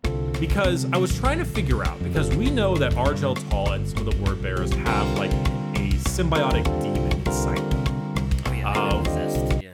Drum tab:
CC |----------------|----------------|x---------------|----------------|
RD |x-xxx-xxx-xxx-xx|x-xxx-xxx-xxx-xx|--xxx-xxx-xxx-xx|x-xxx-xxx-xxx-xx|
SD |r-r-r-r-r-r-r--r|r-r-r-r-r-r-r--r|r-r-r-r-r-r-r--r|r-r-r-r-r-r-r--r|
BD |o--oo--oo--oo--o|o--oo--oo--oo--o|o--oo--oo--oo--o|o--oo--oo--oo--o|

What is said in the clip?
because I was trying to figure out because we know that Argel Tal and some of the word bearers have like a symbiotic demon inside them. Oh yeah, they've been Uh, possessed. Yeah.